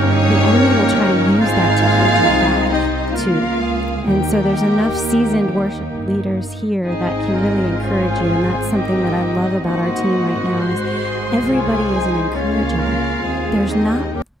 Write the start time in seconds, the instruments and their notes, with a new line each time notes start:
Already playing: double bass section G1, cello section G2, french horn section A#3 D#4, viola section C#4, clarinet C#4, violin section C#4 C#5, flute G4, oboe A#4
0.11 viola section D#4, oboe G#4
0.54 viola section A#3 D#4, oboe A#4
0.98 viola section C#4
1.40 double bass section G#1, cello section G#2, viola section C4, french horn section C4 D#4, violin section F4 F5, clarinet F4, flute G#4, oboe C5
1.83 viola section A#3
2.26 double bass section C2, cello section C2, viola section G#3, oboe G#4
2.70 viola section C4, violin section D#4 D#5, clarinet D#4, flute G4, oboe C5
3.14 double bass section C#2, cello section C#2, viola section A#3 F4, french horn section A#3 F4, violin section F4 F5, clarinet F4, oboe A#4, flute A#4
3.61 oboe G#4
4.06 double bass section D#2, cello section D#2, timpani D#3, french horn section A#3 D#4, viola section A#3 D#4, violin section G4 G5, clarinet G4, oboe G4, flute A#4
5.91 double bass section G1, cello section G2
6.84 double bass section G#1, cello section G#2, french horn section C4 D#4, viola section C4 D#4, violin section D#4 D#5, clarinet D#4, oboe G#4, flute G#4
7.34 viola section F4, oboe A#4
7.83 viola section C#4, violin section G#4 G#5, clarinet G#4, oboe C5, flute C5
8.30 viola section C4
8.74 viola section D#4, violin section G4 G5, clarinet G4, flute A#4, oboe D#5
9.41 violin section D#4 D#5, clarinet D#4, flute G4
9.64 double bass section G#1, cello section G#2, viola section A#3 D#4, french horn section C4 D#4, clarinet F#4, violin section F#4 F#5, flute C5, oboe D#5
10.12 viola section F#4
10.60 viola section G#3, oboe F#4, clarinet C5, violin section C5 C6, flute D#5
11.06 oboe G#4
11.48 double bass section C2, cello section C2, viola section F4, violin section G#4 G#5, clarinet G#4, flute C5, oboe C#5
11.92 viola section D#4, oboe C5
12.33 double bass section C#2, cello section C#2, french horn section G#3 C#4, viola section A#3 C#4, violin section F4 F5, clarinet F4, flute G#4, oboe C#5
12.78 viola section C#4, oboe A#4
13.22 double bass section D#2, cello section D#2, french horn section G#3 C4, viola section G#3 C4, oboe G#4
13.68 viola section G#3, violin section D#4 D#5, clarinet D#4, flute G4
14.13 double bass section D#2, cello section D#2, french horn section D#3 C#4, viola section A#3 D#4, violin section G4 G5, clarinet G4, flute A#4, oboe A#4